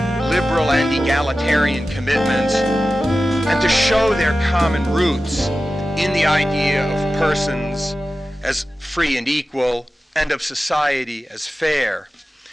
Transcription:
Already playing: upright bass A#1, trombone G3, tenor saxophone A#3
0.18 trombone A3, tenor saxophone C4
0.32 hi-hat pedal, ride
0.57 upright bass A1, ride
0.70 upright bass D2, trombone C4, tenor saxophone E4, ride
0.97 grand piano E3 D4 G4 A4 A#4
1.09 hi-hat pedal, ride
1.34 trombone A#3, tenor saxophone D4
1.48 grand piano D3 G3 C4 F4 A4, hi-hat pedal, ride
1.74 ride
1.87 upright bass G1, ride
2.12 grand piano D3 G3 C4 F4 A4, trombone A3, tenor saxophone C4
2.25 hi-hat pedal, ride
2.51 trombone A3, tenor saxophone C4, ride
2.65 grand piano D3 G3 C4 F4 A4, hi-hat pedal
2.90 ride
2.99 trombone A#3 C4, tenor saxophone D#4
3.04 upright bass G1, tenor saxophone E4, ride
3.30 snare
3.42 trombone A#3, tenor saxophone D4, hi-hat pedal, ride
3.69 trombone A3, tenor saxophone A#3 C4, ride
3.82 hi-hat pedal, ride
4.07 trombone G3, tenor saxophone A#3, ride
4.21 upright bass D2, ride
4.59 grand piano D#3 G#3 C#4 F#4 A#4, hi-hat pedal, ride
4.85 grand piano D3 G3 C4 F4 A4, ride
4.98 ride
5.11 snare
5.23 snare
5.31 grand piano G2 D3
5.36 upright bass G1, trombone D3, tenor saxophone G3, grand piano A#3 C4, kick, crash
5.40 grand piano F4 A4

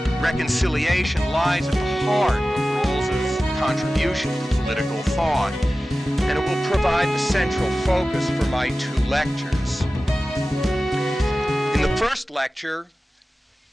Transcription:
Already playing: string section D#3 A#3 B3 F#4, violin section F#4 F#5, alto saxophone A#4
0.05 fingered electric bass B1, kick, high tom, muted conga
0.20 high tom
0.33 fingered electric bass B2, muted conga, high conga
0.48 fingered electric bass B2, mid tom
0.61 fingered electric bass B2, kick, mid tom, high conga
0.76 low conga
0.89 fingered electric bass C2, floor tom, low conga
1.04 floor tom
1.16 fingered electric bass C#2, string section D#3 G#3 B3 F#4, violin section D#4 D#5, kick, closed hi-hat, low conga
1.45 fingered electric bass C#3, open hi-hat, high conga
1.60 fingered electric bass C#3, violin section C#4 C#5, high conga
1.72 fingered electric bass C#2, alto saxophone F#4, kick, snare, closed hi-hat, muted conga
2.00 fingered electric bass C#3, violin section B3 B4, open hi-hat, muted conga
2.29 fingered electric bass C#2, alto saxophone G#4, kick, closed hi-hat
2.56 fingered electric bass C#3, open hi-hat, muted conga, high conga
2.84 fingered electric bass B1, violin section C#4 C#5, alto saxophone F#4, kick, snare, closed hi-hat, muted conga, high conga
2.98 violin section D#4 D#5, low conga
3.11 fingered electric bass C2, violin section B3 B4, open hi-hat, muted conga, low conga
3.26 violin section C#4 C#5
3.38 fingered electric bass C#2, violin section D#4 D#5, alto saxophone D#4, kick, closed hi-hat, low conga
3.68 fingered electric bass C#3, open hi-hat, muted conga, high conga
3.82 fingered electric bass C#3, violin section C#4 C#5, high conga
3.95 fingered electric bass C#2, kick, snare, closed hi-hat, muted conga
4.22 fingered electric bass C#3, violin section B3 B4, open hi-hat, muted conga
4.51 fingered electric bass C#2, kick, closed hi-hat, muted conga
4.65 violin section C#4 C#5
4.79 fingered electric bass C#3, open hi-hat, high conga
4.94 violin section B3 B4
5.06 fingered electric bass B1, violin section C#4 C#5, kick, snare, closed hi-hat, high conga
5.22 violin section D#4 D#5, low conga
5.34 fingered electric bass C2, violin section B3 B4, open hi-hat, muted conga, low conga
5.51 violin section B3 B4
5.62 fingered electric bass C#2, string section C#3 E4, kick, closed hi-hat, low conga
5.91 fingered electric bass C#3, open hi-hat, high conga
6.05 fingered electric bass C#3, high conga
6.18 fingered electric bass C#2, alto saxophone F#4, kick, snare, closed hi-hat, muted conga
6.46 fingered electric bass C#3, open hi-hat
6.74 fingered electric bass C#2, alto saxophone G#4, kick, closed hi-hat, muted conga
7.02 fingered electric bass C#3, open hi-hat, high conga
7.30 fingered electric bass B1, alto saxophone F#4, kick, snare, closed hi-hat, muted conga, high conga
7.45 low conga
7.58 fingered electric bass C2, open hi-hat, low conga
7.86 fingered electric bass C#2, alto saxophone E4, kick, closed hi-hat, low conga
8.14 fingered electric bass C#3, open hi-hat, muted conga, high conga
8.28 fingered electric bass C#3, high conga
8.41 fingered electric bass C#2, kick, snare, closed hi-hat
8.69 fingered electric bass C#3, open hi-hat, muted conga
8.97 fingered electric bass C#2, kick, closed hi-hat
9.25 fingered electric bass C#3, open hi-hat, muted conga, high conga
9.53 fingered electric bass B1, kick, snare, muted conga, high conga
9.67 low conga
9.80 fingered electric bass C2, mid tom, low conga
9.95 floor tom
10.08 fingered electric bass C#2, string section D#3 F#4, violin section D#4 D#5, kick, closed hi-hat, muted conga, low conga
10.35 fingered electric bass C#3, open hi-hat, muted conga, high conga
10.51 fingered electric bass C#3, violin section C#4 C#5, high conga
10.63 fingered electric bass C#2, alto saxophone F#4, kick, snare, closed hi-hat
10.92 fingered electric bass C#3, violin section B3 B4, open hi-hat, muted conga
11.20 fingered electric bass C#2, alto saxophone G#4, kick, closed hi-hat, muted conga
11.48 fingered electric bass C#3, open hi-hat, muted conga, high conga
11.75 fingered electric bass B1, violin section C#4 C#5, alto saxophone F#4, kick, snare, closed hi-hat, high conga
11.90 violin section D#4 D#5, low conga

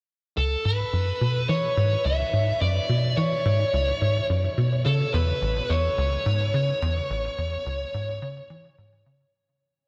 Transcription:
0.37 analog synth bass C#2, lead electric guitar A4
0.65 analog synth bass G#2, lead electric guitar B4
0.93 analog synth bass F#2
1.21 analog synth bass B2
1.49 analog synth bass E3, lead electric guitar C#5
1.77 analog synth bass G#2
2.05 analog synth bass C#2, lead electric guitar E5
2.33 analog synth bass G#2
2.61 analog synth bass F#2, lead electric guitar D5
2.89 analog synth bass B2
3.17 analog synth bass E3, lead electric guitar C#5
3.45 analog synth bass G#2
3.73 analog synth bass C#2
4.01 analog synth bass G#2
4.30 analog synth bass F#2
4.58 analog synth bass B2
4.86 analog synth bass C#3, lead electric guitar A4
5.14 analog synth bass E2, lead electric guitar B4
5.42 analog synth bass A1
5.70 analog synth bass E2, lead electric guitar C#5
5.98 analog synth bass C#2
6.26 analog synth bass G#2
6.54 analog synth bass C#3
6.82 analog synth bass E2
7.10 analog synth bass A1
7.38 analog synth bass E2
7.66 analog synth bass C#2
7.94 analog synth bass G#2
8.22 analog synth bass C#3
8.50 analog synth bass E3
8.78 analog synth bass G#2
9.06 analog synth bass C#3

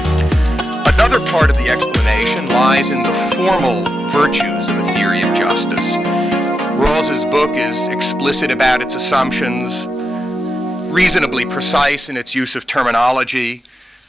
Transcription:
Already playing: clean electric guitar F#4
0.04 analog synth bass D#2, analog polysynth D#3 F#3 A#3 D#4 F#4, open hi-hat, shaker
0.18 closed hi-hat, shaker
0.32 analog polysynth D#3 F#3 A#3 D#4 F#4, kick, closed hi-hat, shaker
0.46 closed hi-hat, shaker
0.59 analog polysynth D#3 F#3 A#3 D#4 G#4, clean electric guitar F#4, open hi-hat, shaker
0.73 closed hi-hat, shaker
0.86 analog polysynth D#3 F#3 A#3 D#4 F#4, kick, snare, clap, closed hi-hat, shaker
1.00 closed hi-hat, shaker
1.13 analog polysynth D#3 F#3 A#3 D#4 F#4, clean electric guitar C#5, open hi-hat, shaker
1.27 clap, closed hi-hat, shaker
1.40 analog polysynth D#3 F#3 A#3 D#4 G#4, kick, closed hi-hat, shaker
1.54 closed hi-hat, shaker
1.68 analog polysynth D#3 F#3 A#3 D#4 F#4, open hi-hat, shaker
1.82 clean electric guitar C5, closed hi-hat, shaker
1.95 analog polysynth D#3 F#3 A#3 D#4 F#4, clean electric guitar A#4, kick, snare, clap, closed hi-hat, shaker
2.09 closed hi-hat, shaker
2.22 analog polysynth D#3 F#3 A#3 D#4 F#4, open hi-hat, shaker
2.36 closed hi-hat, shaker
2.50 analog polysynth F3 G#3 A#3 C#4 F4
2.77 analog polysynth F3 G#3 A#3 C#4 F4, clean electric guitar F4
3.04 analog polysynth F3 G#3 A#3 C#4 F4
3.31 analog polysynth F3 G#3 A#3 C#4 F4, clean electric guitar C5
3.59 analog polysynth F3 G#3 A#3 C#4 F4
3.86 analog polysynth F3 G#3 A#3 C#4 F4, clean electric guitar A#4
4.13 analog polysynth F3 G#3 A#3 C#4 F4
4.40 analog polysynth F3 G#3 A#3 C#4 F4, clean electric guitar F5
4.68 analog polysynth F3 G#3 A#3 C#4 F4
4.88 clean electric guitar F#4
4.95 analog polysynth F3 G#3 A#3 C#4 F4, clean electric guitar F4
5.22 analog polysynth F3 G#3 A#3 C#4 D#4
5.50 analog polysynth F3 G#3 A#3 C#4 F4, clean electric guitar A#4
5.77 analog polysynth F3 G#3 A#3 C#4 D#4, clean electric guitar F4
6.04 analog polysynth F3 G#3 A#3 C#4 F4
6.31 analog polysynth F3 G#3 A#3 C#4 F4
6.59 analog polysynth F3 G#3 A#3 C#4 F4
6.86 analog polysynth F#3 A#3 D#4 F#4, clean electric guitar D#4

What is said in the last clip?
Another part of the explanation lies in the formal virtues of a theory of justice. Rawls's book is explicit about its assumptions, reasonably precise in its use of terminology,